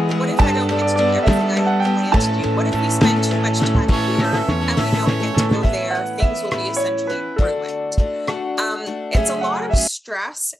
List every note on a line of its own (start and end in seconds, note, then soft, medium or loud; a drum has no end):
0.00 0.12 E2 medium
0.00 0.11 B2 medium
0.00 0.30 E3 medium
0.00 0.37 E3 medium
0.00 0.38 G#3 medium
0.00 0.38 B3 medium
0.00 0.39 G#4 medium
0.09 0.38 E3 medium
0.09 0.38 G#3 medium
0.09 0.38 B3 medium
0.09 0.39 G#4 medium
0.09 ride medium
0.38 1.16 G2 medium
0.38 0.53 G3 medium
0.38 0.54 B3 medium
0.38 0.54 D4 medium
0.38 2.10 G4 medium
0.38 0.53 A4 medium
0.38 2.11 A4 medium
0.38 0.84 A5 loud
0.38 kick loud
0.38 ride medium
0.42 2.12 B4 medium
0.54 0.70 B3 soft
0.54 0.69 D4 medium
0.54 0.69 A4 medium
0.69 0.97 G3 medium
0.69 0.98 B3 medium
0.69 0.98 D4 medium
0.69 0.99 A4 medium
0.69 ride medium
0.82 0.94 D5 medium
0.96 1.25 G3 medium
0.96 1.26 B3 medium
0.96 1.27 D4 medium
0.96 1.27 D5 medium
0.96 ride medium
1.00 1.27 A4 medium
1.23 1.41 G3 medium
1.23 1.70 E5 medium
1.27 2.04 G3 loud
1.27 1.41 B3 medium
1.27 1.40 D4 medium
1.27 1.39 A4 medium
1.27 kick medium
1.27 snare loud
1.27 ride loud
1.41 1.55 B3 soft
1.41 1.56 D4 medium
1.41 1.56 A4 medium
1.55 1.83 G3 medium
1.55 1.85 B3 medium
1.55 1.86 D4 medium
1.55 1.86 A4 medium
1.55 ride medium
1.66 1.83 F#5 medium
1.80 2.12 G5 medium
1.84 2.13 G3 medium
1.84 2.13 B3 medium
1.84 2.14 D4 medium
1.84 2.13 A4 medium
1.84 ride medium
2.12 2.28 A2 medium
2.12 2.40 A2 loud
2.12 2.28 E3 medium
2.12 2.28 A3 medium
2.12 2.28 C#4 medium
2.12 3.84 E4 medium
2.12 3.85 A4 medium
2.12 2.27 A4 medium
2.12 3.55 A5 medium
2.12 kick loud
2.12 ride medium
2.16 3.86 C#5 medium
2.29 2.42 A3 soft
2.29 2.42 C#4 soft
2.29 2.43 A4 medium
2.42 2.70 A2 medium
2.42 2.70 E3 medium
2.42 2.71 A3 medium
2.42 2.72 C#4 medium
2.42 2.72 A4 medium
2.42 ride medium
2.47 2.73 A3 medium
2.72 2.99 A2 medium
2.72 3.01 E3 medium
2.72 3.02 A3 medium
2.72 3.02 C#4 medium
2.72 3.02 A4 medium
2.72 ride medium
3.01 3.17 A2 medium
3.01 3.79 A2 medium
3.01 3.17 E3 medium
3.01 3.17 A3 medium
3.01 3.17 C#4 medium
3.01 3.15 A4 medium
3.01 snare loud
3.01 ride medium
3.16 3.31 A3 medium
3.16 3.31 C#4 medium
3.16 3.31 A4 medium
3.31 3.58 E3 medium
3.31 3.59 A3 medium
3.31 3.60 C#4 medium
3.31 3.60 A4 medium
3.31 ride medium
3.59 3.88 E3 medium
3.59 3.88 A3 medium
3.59 3.87 C#4 medium
3.59 3.89 A4 medium
3.59 snare medium
3.75 floor tom medium
3.88 4.18 A2 medium
3.88 4.40 A2 medium
3.88 4.17 E3 medium
3.88 4.18 A3 medium
3.88 4.18 C#4 medium
3.88 4.18 A4 medium
3.88 kick loud
3.88 snare medium
3.88 crash medium
3.92 4.19 C#5 loud
4.18 4.33 E3 medium
4.18 4.33 A3 medium
4.18 4.32 C#4 medium
4.18 4.31 A4 medium
4.18 4.52 E5 medium
4.18 snare medium
4.33 4.62 A3 soft
4.33 4.61 C#4 medium
4.33 4.60 A4 medium
4.33 snare medium
4.48 4.73 E2 medium
4.48 4.81 C#5 medium
4.48 snare medium
4.61 4.77 A3 soft
4.61 4.77 C#4 medium
4.61 4.76 A4 medium
4.77 5.06 A2 medium
4.77 5.29 A2 loud
4.77 5.05 E3 medium
4.77 5.06 A3 medium
4.77 5.06 C#4 medium
4.77 5.06 A4 medium
4.77 5.09 E5 medium
4.77 snare medium
4.93 snare medium
5.06 5.21 E3 medium
5.06 5.20 A3 medium
5.06 5.19 C#4 medium
5.06 5.19 A4 medium
5.06 5.49 C#5 medium
5.06 snare medium
5.20 5.50 A3 soft
5.20 5.49 C#4 medium
5.20 5.48 A4 medium
5.34 5.61 A2 medium
5.34 5.64 A2 medium
5.34 5.63 E3 medium
5.34 5.63 A3 medium
5.34 5.62 C#4 medium
5.34 5.62 A4 medium
5.34 snare medium
5.49 5.64 A3 soft
5.49 5.64 C#4 soft
5.49 5.64 A4 medium
5.49 snare medium
5.63 6.22 A2 medium
5.63 6.22 E3 medium
5.63 6.22 B3 medium
5.63 6.22 C#4 medium
5.63 6.23 E4 medium
5.63 5.93 E5 medium
5.63 kick medium
5.63 closed hi-hat medium
5.91 6.22 F#5 medium
5.95 closed hi-hat medium
6.20 6.51 E3 soft
6.20 6.50 B3 soft
6.20 6.51 C#4 soft
6.20 6.81 E5 medium
6.20 kick medium
6.20 closed hi-hat soft
6.24 6.50 E4 medium
6.51 7.10 A2 soft
6.51 7.10 E3 soft
6.51 7.10 B3 soft
6.51 7.10 C#4 medium
6.51 7.09 E4 medium
6.51 cross-stick medium
6.51 closed hi-hat medium
6.76 7.09 C#5 medium
6.76 closed hi-hat soft
7.07 7.39 C#4 soft
7.07 7.39 E4 soft
7.07 7.39 B4 medium
7.07 closed hi-hat soft
7.13 7.39 B3 soft
7.36 7.97 D3 medium
7.36 7.99 A3 medium
7.36 7.98 D4 medium
7.36 7.99 F#4 medium
7.36 8.51 A4 medium
7.36 kick medium
7.36 closed hi-hat medium
7.68 closed hi-hat medium
7.98 8.27 D3 soft
7.98 8.27 A3 soft
7.98 8.27 D4 soft
7.98 8.26 F#4 medium
7.98 kick medium
7.98 closed hi-hat medium
8.27 8.87 D3 soft
8.27 8.86 A3 soft
8.27 8.86 D4 medium
8.27 8.86 F#4 medium
8.27 cross-stick medium
8.27 closed hi-hat medium
8.57 closed hi-hat medium
8.86 9.16 A3 soft
8.86 9.16 D4 soft
8.86 9.16 F#4 soft
8.86 closed hi-hat soft
9.14 9.74 F#2 medium
9.14 9.74 C#3 medium
9.14 9.74 F#3 medium
9.14 9.75 A3 medium
9.14 9.75 C#4 medium
9.14 9.77 G#4 medium
9.14 9.45 E5 medium
9.14 kick medium
9.14 closed hi-hat medium
9.41 9.70 F#5 medium
9.41 closed hi-hat medium
9.70 9.87 E5 medium
9.70 kick medium
9.70 closed hi-hat medium
9.75 9.87 F#3 medium
9.75 9.87 A3 soft
9.75 9.87 C#4 medium
9.75 9.87 G#4 medium